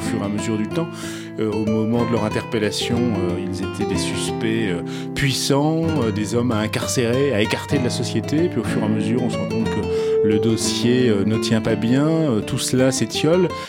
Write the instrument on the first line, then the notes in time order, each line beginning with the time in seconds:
nylon-string guitar
0.00 A2 E3
0.06 C4
0.24 D4
0.38 E4
0.71 F4
1.03 E4
1.52 A4
1.67 D5
1.94 C3 E3 C4
1.99 C5
2.17 B4
2.31 B4
2.64 A4
2.81 G4
2.90 G2 F3
2.95 B3 F4
3.14 E4
3.29 D4
3.63 F4
3.80 G4
3.90 C3 E3
3.94 C4 E4
4.13 F4
4.28 G4
5.83 G2 E3
5.87 D4 A#4
5.96 A4
6.02 A#4
6.51 C5
6.82 D5
7.13 C5
7.45 A#4
7.70 G#2 E3
7.74 D4 G#4
8.23 E4
8.38 D4
8.64 A2 E3 A3
8.70 C#4
9.18 G4
9.33 C#5
9.50 A4
9.60 F2 D3
9.64 A3 A#4
9.83 A4
9.98 A4
10.31 G4
10.49 F4
10.59 A2 G3
10.63 A3 E4
10.83 D4
10.99 C#4
11.33 F4
11.53 E4
11.64 D3 F3
11.68 A3 D4
12.42 D4
12.78 C4
12.97 E4
13.14 G4
13.33 A#4
13.50 C5